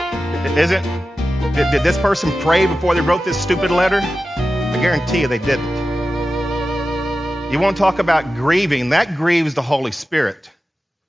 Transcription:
0.00 0.13 F4 medium
0.12 0.98 F2 medium
0.12 0.33 D3 medium
0.12 0.34 F3 medium
0.12 1.05 A#3 medium
0.12 0.34 A#3 medium
0.12 0.34 D4 medium
0.12 0.33 A4 medium
0.34 0.46 A#3 soft
0.34 0.46 D4 medium
0.34 0.47 A4 medium
0.47 0.59 D3 medium
0.47 0.59 F3 medium
0.47 0.59 A#3 medium
0.47 0.59 D4 medium
0.47 0.59 A4 medium
0.83 0.94 D3 medium
0.83 0.95 F3 medium
0.83 0.95 A#3 medium
0.83 0.95 D4 medium
0.83 0.95 A4 medium
1.17 2.03 C2 medium
1.17 1.39 C3 medium
1.17 1.40 G3 medium
1.17 1.40 A#3 medium
1.17 1.39 D#4 medium
1.17 1.39 G4 medium
1.40 1.53 A#3 soft
1.40 1.53 D#4 medium
1.40 1.53 G4 medium
1.40 1.48 A#4 medium
1.54 1.65 C3 medium
1.54 1.66 G3 medium
1.54 1.65 A#3 medium
1.54 1.65 D#4 medium
1.54 1.66 G4 medium
1.54 1.76 F5 loud
1.78 1.83 D#5 medium
1.88 2.00 C3 medium
1.88 2.00 G3 medium
1.88 2.00 A#3 medium
1.88 2.00 D#4 medium
1.88 2.01 G4 medium
1.88 2.11 D5 medium
2.14 2.58 C5 medium
2.24 3.09 D2 medium
2.24 2.46 D3 medium
2.24 2.46 F3 medium
2.24 2.46 C4 medium
2.24 2.46 D4 medium
2.24 2.45 A4 medium
2.46 2.59 C4 soft
2.46 2.59 D4 soft
2.46 2.59 A4 medium
2.46 2.80 A4 medium
2.59 2.71 D3 medium
2.59 2.71 F3 medium
2.59 2.71 C4 medium
2.59 2.71 D4 medium
2.59 2.71 A4 medium
2.81 2.96 C5 medium
2.94 3.07 D3 medium
2.94 3.07 F3 medium
2.94 3.07 C4 medium
2.94 3.07 D4 medium
2.94 3.20 A4 medium
2.94 3.07 A4 medium
3.18 3.42 B4 medium
3.31 4.16 G1 medium
3.31 3.53 D3 medium
3.31 3.53 F3 medium
3.31 3.53 B3 medium
3.31 3.53 D4 medium
3.31 3.53 G4 medium
3.54 3.67 B3 soft
3.54 3.67 D4 soft
3.54 3.66 G4 medium
3.54 3.68 D5 medium
3.68 3.79 D3 medium
3.68 3.79 F3 medium
3.68 3.79 B3 medium
3.68 3.79 D4 medium
3.68 3.79 G4 medium
3.68 3.89 F5 medium
3.91 4.06 G5 medium
4.02 4.13 D3 medium
4.02 4.13 F3 medium
4.02 4.13 B3 medium
4.02 4.14 D4 medium
4.02 4.14 G4 medium
4.02 4.15 A5 medium
4.15 4.26 G5 medium
4.27 4.41 F5 medium
4.37 5.22 B1 medium
4.37 4.59 B2 medium
4.37 4.59 F#3 medium
4.37 4.59 A3 medium
4.37 4.59 D#4 medium
4.37 4.59 F#4 medium
4.37 4.59 B4 medium
4.37 5.09 D#5 medium
4.60 4.73 A3 soft
4.60 4.72 D#4 soft
4.60 4.73 F#4 medium
4.73 4.84 B2 medium
4.73 4.84 F#3 medium
4.73 4.84 A3 medium
4.73 4.84 D#4 medium
4.73 4.85 F#4 medium
4.73 4.98 A4 medium
4.73 4.84 B4 medium
4.96 5.09 B4 medium
5.07 5.19 B2 medium
5.07 5.19 F#3 medium
5.07 5.19 A3 medium
5.07 5.19 D#4 medium
5.07 5.19 F#4 medium
5.07 5.19 B4 medium
5.07 5.41 B4 medium
5.43 9.02 A#1 medium
5.43 9.05 A#2 medium
5.43 9.06 D3 medium
5.43 9.06 F3 medium
5.43 9.06 A#3 medium
5.43 9.06 D4 medium
5.43 8.33 A#4 medium
5.43 8.32 D5 medium

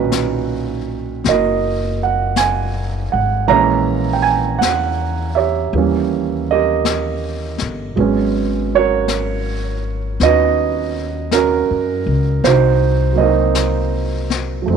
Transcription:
0.00 1.21 B1 medium
0.00 3.49 A#2 soft
0.00 3.48 D#3 soft
0.00 3.48 F#3 soft
0.00 3.50 C#4 soft
0.00 1.98 D#4 soft
0.00 3.51 E4 soft
0.00 1.27 F#4 medium
0.00 0.84 B4 medium
0.12 brush sweep soft
0.12 snare soft
0.12 hi-hat pedal soft
1.24 3.09 F#1 medium
1.24 brush sweep soft
1.24 snare soft
1.29 3.47 F#4 soft
1.29 3.48 A#4 soft
1.29 2.04 D#5 medium
2.03 2.39 F#5 medium
2.36 3.08 G#5 medium
2.36 brush sweep soft
2.36 snare soft
2.36 hi-hat pedal soft
3.12 3.47 G#1 medium
3.12 3.46 F#5 medium
3.48 4.57 A#1 medium
3.48 5.72 E3 medium
3.48 5.73 G#3 soft
3.48 5.74 A#3 soft
3.48 5.35 C#5 medium
3.48 5.34 E5 medium
3.48 4.11 A#5 medium
3.48 brush sweep soft
3.52 5.75 C#4 medium
4.13 4.24 G5 soft
4.22 4.61 G#5 medium
4.59 5.69 E2 medium
4.59 5.37 F#5 medium
4.59 brush sweep soft
4.59 snare soft
4.59 hi-hat pedal soft
5.35 6.51 G4 soft
5.35 7.55 C#5 soft
5.35 6.51 E5 medium
5.73 7.55 D#2 medium
5.73 7.97 E3 soft
5.73 7.97 G3 soft
5.73 7.97 A#3 soft
5.73 brush sweep soft
5.77 7.98 C#4 soft
6.51 7.94 G4 soft
6.51 7.94 A#4 soft
6.51 7.57 D#5 medium
6.85 brush sweep soft
6.85 snare soft
6.85 hi-hat pedal soft
7.58 7.94 G1 soft
7.58 snare soft
7.96 10.16 G#1 medium
7.96 12.43 F#3 soft
7.96 12.44 G#3 soft
7.96 10.20 B3 soft
7.96 brush sweep soft
8.00 10.22 C#4 medium
8.75 10.22 F#4 soft
8.75 10.93 A#4 soft
8.75 10.26 C#5 medium
9.08 brush sweep soft
9.08 snare soft
9.08 hi-hat pedal soft
10.20 11.65 D#2 medium
10.20 12.44 B3 soft
10.20 11.33 C#4 soft
10.20 11.36 D#5 medium
10.20 brush sweep soft
10.20 snare soft
10.24 12.46 D#4 soft
10.24 11.33 F#4 medium
10.24 12.42 B4 medium
11.31 12.41 C#4 soft
11.31 12.41 F#4 soft
11.31 12.47 A#4 medium
11.31 brush sweep soft
11.31 snare soft
11.31 hi-hat pedal soft
11.71 12.04 F#2 soft
12.06 12.41 C#2 medium
12.44 14.64 C2 medium
12.44 13.21 D#4 medium
12.44 13.19 F#4 medium
12.44 13.21 C5 medium
12.44 brush sweep soft
12.44 snare soft
13.13 14.61 F#3 soft
13.13 14.66 A#3 soft
13.18 14.68 C4 soft
13.18 14.65 F#4 soft
13.18 14.65 A#4 soft
13.18 14.26 D#5 medium
13.23 14.70 D#4 soft
13.55 brush sweep soft
13.55 snare soft
13.55 hi-hat pedal soft
14.30 snare soft
14.62 14.77 F#3 soft
14.62 14.77 A3 soft
14.68 14.77 F2 medium
14.68 14.77 C4 soft
14.68 brush sweep soft
14.73 14.77 D#4 soft

